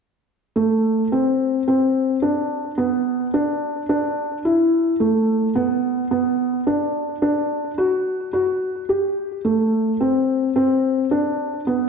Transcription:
felt piano
0.56 A3
1.12 C4
1.68 C4
2.22 D4
2.78 B3
3.34 D4
3.89 D4
4.45 E4
5.00 A3
5.55 B3
6.11 B3
6.67 D4
7.22 D4
7.78 F#4
8.33 F#4
8.89 G4
9.45 A3
10.00 C4
10.56 C4
11.11 D4
11.67 B3

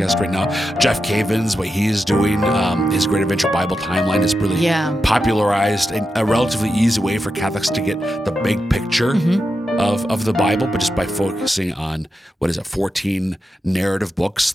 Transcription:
felt piano
Already playing: G5
0.08 F2 D5 F5
0.42 D3 D#5
0.76 F3 D5 F5
1.11 D4
2.09 D#2 G4 A#4
2.42 A#2 G4 C5
2.78 D#3
3.12 G3
3.44 C#5
3.96 D#5
4.12 G#2 C5 D#5
4.49 D#3
4.84 C4
5.21 D#4 G5
5.58 F5
5.95 D#5
6.28 D5
6.32 D#2
6.67 A#2
7.02 D#3
7.37 G3
7.67 D#3 D#5
8.02 D5
8.36 A#2 C5
8.73 F3
9.02 A#4
9.06 A#3
9.38 D4
9.68 A#3 D5
10.35 G#2 F5
10.73 F3
11.07 G#3
11.41 C4

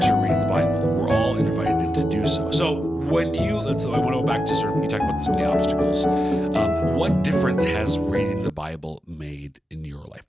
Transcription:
grand piano
0.02 G#1 F#5
0.29 E3 B3 B4 E5
0.55 E3 B3 B4 D5
0.82 E3 B3 B4
1.10 A1 C#5
1.38 E3 C#4 A4
1.66 E2 F#5
1.96 E3 C#4 A4
2.23 E3 C#4 A4 E5
2.53 E3 C#4 A4
2.81 E2
3.09 E3 B3 G#4 D5
3.38 A1 E5
3.68 E3 C#4 A4
3.93 E3 C#4 A4 F#5
4.23 E3 C#4 A4
4.30 G#5
4.49 E3 C#4 A4 A5
4.74 E3 C#4 A4
5.00 D2 G#5
5.26 F#3 D4 A4 F#5
5.40 D5
5.52 F#3 D4 A4 E5
5.79 F#3 D4 A4 D5
6.03 F#3 D4 A4 F#5
6.31 F#3 D4 A4
6.55 E2 E5
6.82 E3 B3 G#4
7.08 F#2
7.32 C#3 A3 F#4 C#5
7.58 E2 B4
7.86 E3 G#3 D4
8.15 A1 B4
8.45 E3 A3 C#4

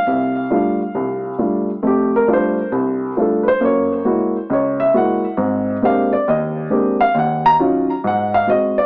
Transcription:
grand piano
Already playing: F5
0.07 C2 C3
0.50 G3 A3 D4 F4
0.95 C2 C3
1.38 G3 A3 D4 F4
1.83 F2 A3
1.87 G4
2.16 A#4
2.28 G3 A3 D4 F4
2.33 C5
2.72 C2
3.17 G3 A3 D4 F4
3.22 A4
3.43 B4
3.48 C5
3.61 F#2 A#3
3.65 C#5
4.05 G#3 A#3 E4 F#4
4.50 C#2 C#5
4.80 E5
4.94 G#3 A#3 E4 F#4 F#5
5.37 G#2 C4
5.82 G#3 A#3 C4 D4 G4 F5
6.13 D5
6.28 D#2 D#5
6.70 G#3 A#3 C4 D4 G4
7.01 F5
7.14 D#2
7.19 F#5
7.46 A#5
7.59 F#3 C#4 D#4 F4
8.04 G#2 F#5
8.34 F5
8.47 G#3 C4 F#4 D#5
8.78 D5

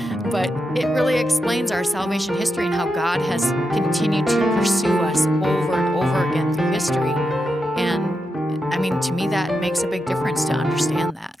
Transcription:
grand piano
Already playing: D#5
0.11 G#2
0.25 A#2 A#4
0.39 C3
0.55 D3
0.69 D#3
0.83 D#3 D#5
0.99 D5
1.13 C5
1.43 F3 A#4
1.72 G#4
2.00 G3 G4
2.29 F3 A#4
2.57 F4
2.72 G4
2.86 G#4
3.14 D3 A#4
3.29 A#2
3.42 C3 F4
3.56 D3
3.70 D#3 G4
3.84 F3
4.00 D#3
4.13 D3
4.27 A#3 F4
4.41 A3
4.56 G3
4.85 F3 A4
5.14 D#3
5.44 D3 A#4
5.73 F3 A4
6.01 C3
6.15 D3
6.30 D#3
6.58 F3 G4
6.74 F4
6.88 C3 G4
7.01 A4
7.16 D3 A#4
7.31 C5
7.46 A#4
7.62 A4
7.76 A#3 F4
7.90 G3
8.04 F3
8.34 D#3 G4
8.62 D3 A4
8.76 A#4
8.91 C3 A4
9.20 D#3 G4
9.48 F3 D5
9.63 C5
9.78 A#4
10.06 C3 A4
10.21 D3
10.35 D#3 G4
10.50 C3
10.65 D3 F4
10.80 D#3
10.95 F3 A4

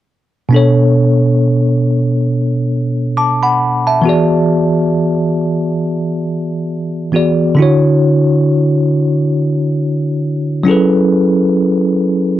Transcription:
tine electric piano
0.49 B2 B3 D4
0.54 A4 C#5
3.17 A5 D6
3.43 F#5 B5
3.87 E5 A5
4.02 E3 B3 F#4
4.07 G#4 D5
7.12 E3 B3 F#4 G#4 D5
7.55 D3 D4 E4
7.60 F#4 C#5
10.63 F#3 C#4 E4
10.68 G#4 A4 B4

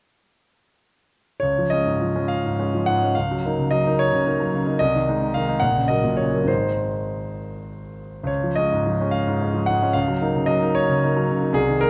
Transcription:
grand piano
1.40 C#2 C#5
1.58 F3
1.70 G#3 C#4 D#5
1.85 G#2
2.01 F3
2.15 G#3 C#4
2.28 F5
2.45 G#2
2.59 G#3 C#4
2.74 F3
2.86 G#2 F#5
3.03 G#3 C#4
3.15 C#2 F5
3.31 F#3
3.45 A#3 D#4
3.59 C#3
3.71 F#3 D#5
3.87 A#3 D#4
3.99 C#5
4.13 C#3
4.25 A#3 D#4
4.40 F#3
4.54 C#3
4.66 A#3 D#4
4.79 C2 D#5
4.95 D#3
5.09 G#3 D#4
5.21 C3
5.34 D#3 F5
5.48 G#3 D#4
5.60 A#1 F#5
5.76 C#3
5.88 F#3 A#3 D#5
6.04 A#2
6.17 C#3 C#5
6.34 F#3 A#3
6.44 G#1 D#3 G#3 D#4 C5
8.23 C#2 C#5
8.44 F3
8.56 G#3 C#4 D#5
8.72 G#2
8.87 F3
9.01 G#3 C#4
9.11 F5
9.27 G#2
9.42 G#3 C#4
9.54 F3
9.66 G#2 F#5
9.82 G#3 C#4
9.93 C#2 F5
10.08 F#3
10.21 A#3 D#4
10.35 C#3
10.46 F#3 D#5
10.62 A#3 D#4
10.75 C#5
10.89 C#3
11.03 A#3 D#4
11.17 F#3
11.29 C#3
11.42 A#3 D#4
11.53 C2 G#4
11.69 D#3
11.81 G#3 D#4 A#4

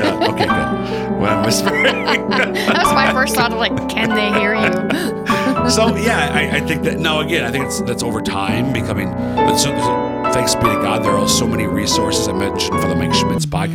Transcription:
grand piano
Already playing: B1 F#3 B3 A4 B4 F#5 A5 B5 C#6 E6 F#6 A6 B6
0.11 E4
0.31 F#3
0.48 B1 G5 D6 G6
0.71 G3
0.91 A4
1.10 G3
1.27 D4 E5 B5 E6
1.49 G3
1.69 A4
1.88 B4
2.07 A4
2.28 G3
2.47 F#4
2.68 G3
2.84 D2 D5 A5 D6
3.09 F#3
3.29 A4
3.49 F#3
3.70 C4
3.91 F#3
4.10 A4 F#5 C6 F#6
4.33 B4 E5 B5 E6
4.55 A1 C#5 G5 C#6
4.83 G3
5.06 A4
5.30 G3 D5 A5 D6
5.56 E2 E5 B5 E6
5.84 G3
6.09 B4
6.34 G3
6.58 B3
6.82 G3
7.06 B4
7.30 C#5
7.54 B4 G5 B5
7.60 D6 B6
7.79 G3
8.02 D4
8.26 G3
8.48 B1
8.72 F#2
8.94 F#3
9.18 B3
9.37 D4 A4 A5
9.62 C#5
9.82 F#4 B4 B5
10.06 B4
10.24 F#4 E5 E6
10.48 C#5
10.64 D4 D5 D6
10.86 F#3
11.05 A1 C5 C6
11.29 E2
11.50 F#3
11.72 C4
11.91 E4 B4 B5
12.14 A4
12.34 F#4
12.53 A4
12.72 E2 C#5 C#6
12.95 B2
13.11 G3 B4 B5
13.34 B3

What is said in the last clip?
Uh, okay, good. When I'm whispering. That was my first thought of like, can they hear you? so yeah, I, I think that no, again, I think it's that's over time becoming. So thanks be to God, there are so many resources. I mentioned for the Mike Schmitz Mm-hmm.